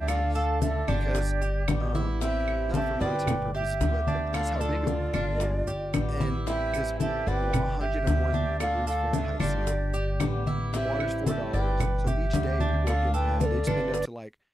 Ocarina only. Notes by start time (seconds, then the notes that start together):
0.08 F5
0.35 F5
0.62 E5
0.89 D5
2.23 E5
2.76 E5
3.02 G5
3.55 E5
4.35 F5
4.61 D5
6.48 E5
7.01 E5
7.28 G5
7.82 E5
8.61 F5
8.88 F5
9.14 E5
9.41 D5
10.75 E5
11.28 E5
11.54 G5
12.08 E5
12.88 F5
13.14 G5
13.41 B4
13.46 A4
13.67 B4